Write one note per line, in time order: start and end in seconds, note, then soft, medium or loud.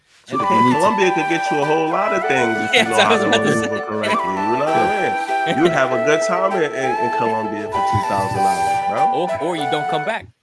0.34 0.45 D6 medium
0.39 0.70 G4 medium
0.39 0.69 B4 medium
0.39 0.69 D5 medium
0.39 0.68 G5 medium
0.39 0.70 B5 medium
0.43 0.73 B5 medium
0.70 0.85 B4 soft
0.70 0.85 D5 soft
0.70 0.85 G5 medium
0.70 1.04 A5 medium
0.70 0.84 B5 medium
0.85 1.00 B4 soft
0.85 1.00 D5 soft
0.85 1.01 B5 soft
1.00 1.31 G4 medium
1.00 1.30 B4 medium
1.00 1.30 D5 medium
1.00 1.29 G5 medium
1.00 1.61 G5 medium
1.00 1.31 B5 medium
1.30 1.46 B4 medium
1.30 1.45 D5 medium
1.30 1.46 G5 medium
1.30 1.45 B5 medium
1.46 1.61 B4 soft
1.46 1.61 D5 soft
1.46 1.61 B5 soft
1.62 1.92 G4 medium
1.62 1.92 B4 medium
1.62 1.92 D5 medium
1.62 1.91 G5 medium
1.62 1.84 G5 medium
1.62 1.92 B5 medium
1.86 1.93 G5 medium
1.92 2.08 B4 medium
1.92 2.08 D5 medium
1.92 2.24 E5 medium
1.92 2.07 G5 soft
1.92 2.07 B5 medium
2.08 2.24 B4 soft
2.08 2.23 D5 soft
2.08 2.23 B5 soft
2.22 2.54 A4 medium
2.22 2.54 D5 medium
2.22 2.84 F#5 medium
2.22 2.54 F#5 medium
2.55 2.69 A4 soft
2.55 2.70 D5 medium
2.55 2.70 F#5 medium
2.71 2.84 D5 soft
2.71 2.85 F#5 soft
2.84 3.14 A4 medium
2.84 3.15 D5 medium
2.84 3.15 F#5 medium
3.14 3.30 A4 soft
3.14 3.83 D5 medium
3.14 3.31 D5 medium
3.14 3.29 F#5 medium
3.30 3.45 D5 soft
3.30 3.45 F#5 medium
3.46 3.76 A4 medium
3.46 3.76 D5 medium
3.46 3.76 F#5 medium
3.77 3.91 A4 medium
3.77 3.92 D5 medium
3.77 3.91 F#5 medium
3.92 4.05 D5 soft
3.92 4.05 F#5 soft
4.05 4.36 E4 medium
4.05 4.36 G4 medium
4.05 4.37 B4 medium
4.05 4.36 E5 medium
4.05 4.37 G5 medium
4.05 4.15 B5 medium
4.14 4.21 D6 medium
4.19 4.38 B5 medium
4.37 4.52 E4 medium
4.37 4.52 B4 medium
4.37 4.52 E5 medium
4.37 4.51 G5 medium
4.37 4.66 A5 medium
4.52 4.67 E4 soft
4.52 4.67 B4 soft
4.52 4.67 G5 soft
4.67 4.97 E4 medium
4.67 4.98 G4 medium
4.67 4.97 B4 medium
4.67 4.97 E5 medium
4.67 5.24 G5 loud
4.67 4.98 G5 medium
4.98 5.13 E4 medium
4.98 5.13 B4 medium
4.98 5.13 E5 medium
4.98 5.12 G5 medium
5.13 5.28 E4 soft
5.13 5.29 B4 soft
5.13 5.28 G5 soft
5.27 5.59 E4 medium
5.27 5.59 G4 medium
5.27 5.60 B4 medium
5.27 5.58 E5 medium
5.27 5.59 G5 medium
5.27 5.60 G5 medium
5.58 5.75 E4 medium
5.58 5.74 B4 medium
5.58 5.82 E5 medium
5.58 5.74 E5 medium
5.58 5.73 G5 medium
5.75 5.89 E4 soft
5.75 5.90 B4 soft
5.75 5.90 G5 soft
5.84 5.90 G5 medium
5.88 6.20 E4 medium
5.88 6.20 A4 medium
5.88 6.21 C5 medium
5.88 6.50 E5 medium
5.88 6.20 E5 medium
5.88 6.21 A5 medium
6.21 6.36 E4 medium
6.21 6.36 A4 medium
6.21 6.36 E5 soft
6.21 6.35 A5 medium
6.36 6.51 E4 soft
6.36 6.51 A4 soft
6.36 6.51 A5 soft
6.51 6.82 E4 medium
6.51 6.82 A4 medium
6.51 6.82 C5 medium
6.51 6.81 E5 medium
6.51 6.57 G5 medium
6.51 6.82 A5 medium
6.81 6.97 E4 medium
6.81 6.96 A4 soft
6.81 6.97 E5 soft
6.81 7.46 A5 medium
6.81 6.96 A5 medium
6.97 7.11 E4 soft
6.97 7.12 A4 soft
6.97 7.12 A5 soft
7.12 7.43 E4 medium
7.12 7.43 A4 medium
7.12 7.43 C5 medium
7.12 7.43 E5 medium
7.12 7.43 A5 medium
7.44 7.59 E4 medium
7.44 7.59 A4 medium
7.44 7.59 E5 soft
7.44 7.58 A5 medium
7.59 7.74 E4 soft
7.59 7.74 A4 soft
7.59 7.74 A5 soft
7.73 8.04 G4 medium
7.73 8.05 B4 medium
7.73 8.05 D5 medium
7.73 8.04 G5 medium
7.73 8.05 B5 medium
8.03 8.20 B4 soft
8.03 8.20 D5 medium
8.03 8.20 G5 soft
8.03 8.37 A5 medium
8.03 8.20 B5 medium
8.21 8.35 B4 soft
8.21 8.35 D5 soft
8.21 8.35 B5 soft
8.35 8.66 G4 medium
8.35 8.65 B4 medium
8.35 8.65 D5 medium
8.35 8.96 G5 medium
8.35 8.64 G5 medium
8.35 8.66 B5 medium
8.65 8.81 B4 soft
8.65 8.81 D5 medium
8.65 8.81 G5 soft
8.65 8.80 B5 medium
8.81 8.95 B4 soft
8.81 8.95 D5 soft
8.81 8.95 B5 soft
8.95 9.26 G4 medium
8.95 9.26 B4 medium
8.95 9.26 D5 medium
8.95 9.26 G5 medium
8.95 9.04 G5 medium
8.95 9.27 B5 medium
9.27 9.42 B4 medium
9.27 9.42 D5 medium
9.27 9.35 E5 medium
9.27 9.42 G5 soft
9.27 9.40 B5 medium
9.42 9.58 B4 soft
9.42 9.57 D5 soft
9.42 9.57 B5 soft
9.57 9.87 A4 medium
9.57 9.88 D5 medium
9.57 9.88 F#5 medium
9.57 10.11 F#5 medium
9.88 10.03 A4 soft
9.88 10.03 D5 medium
9.88 10.02 F#5 medium
10.03 10.11 D5 soft
10.03 10.11 F#5 soft